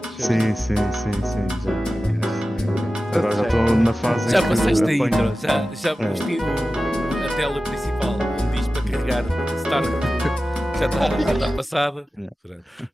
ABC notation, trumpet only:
X:1
M:4/4
L:1/8
Q:1/4=166
K:G#m
V:1 name="Trumpet"
z8 | z6 z G- | G3 B2 z B2 | B B z2 ^B z B z |
[K:C#m] z3 B2 c2 d | B G6 z | z3 B2 c2 d | c B6 z |]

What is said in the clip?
Sim, sim, sim, sim, já. Ok, pronto. ok, Eh, ok. Agora já estou na fase Já em que passaste a apanho- intro, já, já É. vesti o, o- a tela principal, onde diz para carregar start, já está já está passada.